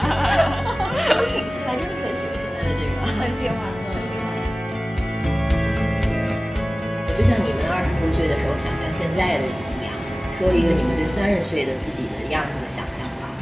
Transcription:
0.00 2.59 F#1 medium
0.00 0.90 F#3 medium
0.00 0.44 A3 medium
0.00 0.88 C#4 medium
0.00 0.11 G#4 medium
0.00 5.21 A4 medium
0.00 10.43 C#5 medium
0.00 5.21 F#5 medium
0.00 10.43 C#6 medium
0.06 0.87 C#5 loud
0.45 1.31 A3 medium
0.45 1.33 C#4 medium
0.88 2.61 F#3 medium
0.88 3.49 C#4 medium
0.93 1.80 D#5 loud
1.32 2.18 A3 medium
1.32 3.04 C#4 medium
1.76 4.35 F#4 medium
1.76 2.64 C#5 loud
2.19 2.62 A3 medium
2.62 5.20 F#1 medium
2.62 5.21 C#3 medium
2.62 3.05 A3 medium
2.62 3.08 B4 loud
3.06 3.92 A3 medium
3.06 3.92 C#4 medium
3.06 3.94 A4 loud
3.50 5.20 F#3 medium
3.50 6.10 C#4 medium
3.93 4.79 A3 medium
3.93 5.20 C#4 soft
3.93 4.88 A4 loud
4.36 5.33 F#4 medium
4.80 5.33 A3 medium
5.22 7.81 C#2 medium
5.22 7.81 C#3 medium
5.22 7.84 E3 medium
5.22 11.28 E4 medium
5.22 10.42 G#4 medium
5.22 6.08 C#5 loud
5.66 6.54 G#3 medium
6.10 8.71 C#4 medium
6.10 7.81 E4 medium
6.10 6.57 D#5 medium
6.55 7.40 G#3 medium
6.55 8.25 G#3 medium
6.55 7.85 C#5 loud
6.98 9.58 G#4 medium
7.41 8.27 G#3 medium
7.84 10.42 C#2 loud
7.84 10.42 G#2 medium
7.84 10.46 E3 medium
7.84 9.56 G#4 loud
8.28 9.14 G#3 medium
8.72 10.55 C#4 medium
8.72 10.43 E4 medium
9.15 10.42 G#3 medium
9.15 10.01 G#3 medium
9.60 10.55 G#4 medium
10.03 10.55 G#3 medium
10.45 11.28 B1 loud
10.45 11.28 B2 medium
10.45 11.28 E3 medium
10.45 11.28 F#4 medium
10.45 11.28 B4 medium
10.45 11.28 B4 loud
10.45 11.28 B5 medium
10.89 11.28 F#3 medium
10.89 11.28 B3 medium

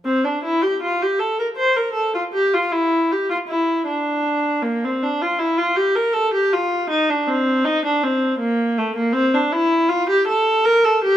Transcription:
0.05 0.23 C4 medium
0.24 0.43 D4 medium
0.44 0.63 E4 medium
0.62 0.82 G4 medium
0.83 1.01 F4 medium
1.02 1.21 G4 medium
1.19 1.39 A4 medium
1.40 1.47 A#4 medium
1.57 1.77 C5 medium
1.77 1.97 A#4 medium
1.93 2.14 A4 medium
2.15 2.23 F4 medium
2.34 2.53 G4 medium
2.54 2.73 F4 medium
2.72 3.11 E4 medium
3.12 3.31 G4 medium
3.30 3.38 F4 medium
3.48 3.87 E4 medium
3.86 4.62 D4 medium
4.63 4.82 A#3 medium
4.84 5.02 C4 medium
5.03 5.21 D4 medium
5.22 5.40 F4 medium
5.39 5.58 E4 medium
5.58 5.77 F4 medium
5.76 5.96 G4 medium
5.96 6.15 A#4 medium
6.13 6.33 A4 medium
6.34 6.52 G4 medium
6.53 6.91 F4 medium
6.90 7.09 D#4 medium
7.10 7.28 D4 medium
7.28 7.65 C4 medium
7.65 7.84 D#4 medium
7.85 8.03 D4 medium
8.03 8.40 C4 medium
8.39 8.76 A#3 medium
8.78 8.96 A3 medium
8.96 9.14 A#3 medium
9.13 9.32 C4 medium
9.34 9.53 D4 medium
9.52 9.90 E4 medium
9.89 10.08 F4 medium
10.09 10.27 G4 medium
10.28 10.64 A4 medium
10.65 10.84 A#4 loud
10.85 11.03 A4 medium
11.04 11.16 G4 medium

